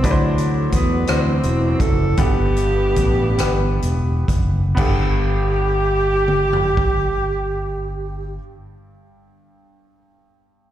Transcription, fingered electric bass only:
\new Staff \with { instrumentName = "Fingered electric bass" } { \clef bass \time 6/8 \key g \major \tempo 4. = 40 d,4 e,8 d,8 e,,8 fis,,8 | g,,4 a,,8 g,,8 e,,8 fis,,8 | g,,2.~ | g,,2. | }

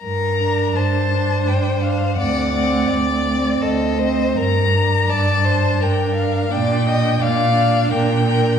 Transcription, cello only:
\new Staff \with { instrumentName = "Cello" } { \clef bass \time 3/4 \key g \minor \tempo 4 = 84 g,4 g,4 g,4 | d,4 d,4 d,4 | g,4 g,4 g,4 | bes,4 bes,4 bes,4 | }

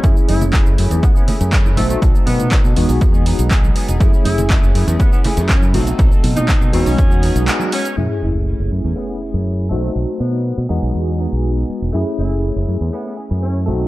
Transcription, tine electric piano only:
\new Staff \with { instrumentName = "Tine electric piano" } { \time 4/4 \key fis \dorian \tempo 4 = 121 <a cis' e' gis'>2.~ <a cis' e' gis'>8 <a dis' fis' c''>8~ | <a dis' fis' c''>4. <gis b dis' fis'>2~ <gis b dis' fis'>8 | <a cis' e' gis'>2.~ <a cis' e' gis'>8 <a c' dis' fis'>8~ | <a c' dis' fis'>4. <gis b dis' fis'>2~ <gis b dis' fis'>8 |
<a cis' e' gis'>2.~ <a cis' e' gis'>8 <a dis' fis' c''>8~ | <a dis' fis' c''>4. <gis b dis' fis'>2~ <gis b dis' fis'>8 | <a cis' e' gis'>2.~ <a cis' e' gis'>8 <a c' dis' fis'>8 | }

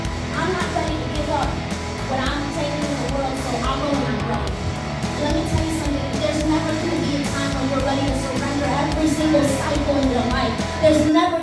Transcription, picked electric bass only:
\new Staff \with { instrumentName = "Picked electric bass" } { \clef bass \time 4/4 \key e \mixolydian \tempo 4 = 108 e,,8 d,8 e,,8 e,,8 e,,8 e,,8 e,,8 gis,,8 | a,,8 a,,8 d,8 cis,8 cis,4 cis,8 cis,8 | e,,8 d,8 e,,8 e,,8 e,,8 e,,8 e,,8 a,,8 | a,,8 a,,8 a,,8 a,,8 a,,4 a,,8 dis,8 |
e,,8 d,8 e,,8 e,,8 e,,8 e,,8 e,,8 e,,8 | }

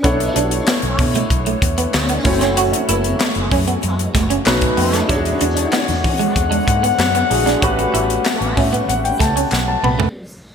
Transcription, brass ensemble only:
\new Staff \with { instrumentName = "Brass ensemble" } { \time 4/4 \key b \minor \tempo 4 = 95 << { <d a cis''>2.~ <d a cis''>8 e8~ | e2. cis4 | <d gis cis''>1 | <g b cis'>1 | } \\ { e'2.~ e'8 fis'8~ | fis'2. dis'4 | fis''1~ | fis''1 | } >> }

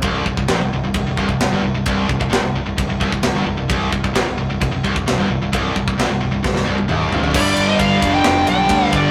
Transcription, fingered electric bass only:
\new Staff \with { instrumentName = "Fingered electric bass" } { \clef bass \time 4/4 \key c \minor \tempo 4 = 131 c,,8 c,,16 c,,16 bes,,16 c,,16 c,,16 c,,16 c,,16 c,,16 c,,16 c,,16 c,,16 g,,16 c,,16 c,,16 | c,,8 c,,16 c,,16 bes,,16 c,,16 c,,16 c,,16 c,,16 c,,16 c,,16 c,,16 c,,16 g,,16 c,,16 c,,16 | c,,8 c,,16 c,,16 bes,,16 c,,16 c,,16 c,,16 c,,16 c,,16 c,,16 c,,16 c,,16 g,,16 c,,16 c,,16 | c,,8 c,,16 c,,16 bes,,16 c,,16 c,,16 c,,16 c,,16 c,,16 c,,16 c,,16 ees,,8 aes,,16 d,,16 |
g,,8 g,,8 g,,8 f,,8 f,,8 b,,8 d,8 g,,8 | }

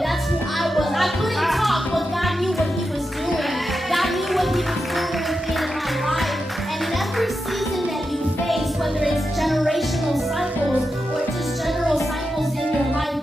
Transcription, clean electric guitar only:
\new Staff \with { instrumentName = "Clean electric guitar" } { \time 4/4 \key a \minor \tempo 4 = 166 r4 <c' e' g'>8 r4. <c' e' g'>8 r8 | r4 <c' e' g'>8 r4. <c' e' g'>8 r8 | r4 <c' e' a'>8 r4. <c' e' c''>8 r8 | r4 <c' e' a'>8 r4. <c' e' a'>8 r8 |
r4 <c' e' g'>8 r4. <c' e' g'>8 r8 | r4 <c' e' a'>8 r4. <c' e' a'>8 r8 | r4 <b d' g'>8 r4. <b d' g'>8 r8 | r4 <b d' g'>8 r4. <b d' g'>8 r8 |
r4 <c' e' a'>8 r4. <c' e' a'>8 r8 | }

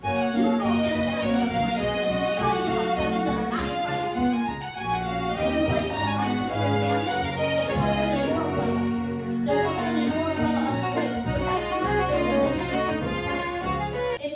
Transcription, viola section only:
\new Staff \with { instrumentName = "Viola section" } { \time 2/4 \key fis \major \tempo 4 = 102 <ais fis'>8 <ais fis'>8 <ais fis'>8 <ais fis'>8 | <ais fis'>8 <ais fis'>8 <gis fis'>8 <gis fis'>8 | <a ges'>8 <a ges'>8 <a ges'>8 <a ges'>8 | <gis gis'>8 <gis gis'>8 b16 ais16 gis8 |
r8 <cis' fis'>8 <cis' g'>8 <cis' g'>8 | r8 <b gis'>8 <cis' b'>8 <cis' b'>8 | r8 <cis' ais'>8 <b eis'>8 <b eis'>8 | r8 <ais fis'>4 <ais fis'>8 |
<cis' fis'>8 <ais ais'>8 <cis' fis'>8 <ais ais'>8 | <cis' fis'>8 <ais ais'>8 <fis fis'>8 <gis gis'>8 | <ges ges'>8 <a ees'>8 <ges ges'>8 <a ees'>8 | <eis gis'>8 <gis eis'>8 <eis gis'>8 <gis eis'>8 | }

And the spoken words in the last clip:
You don't know if their families are praying for them. Does anybody here have cousins that are not in Christ? And you pray for them, right? Because they're your family. They're covered under your umbrella. They're covered under your umbrella of grace. But that's not their relationship with Christ. It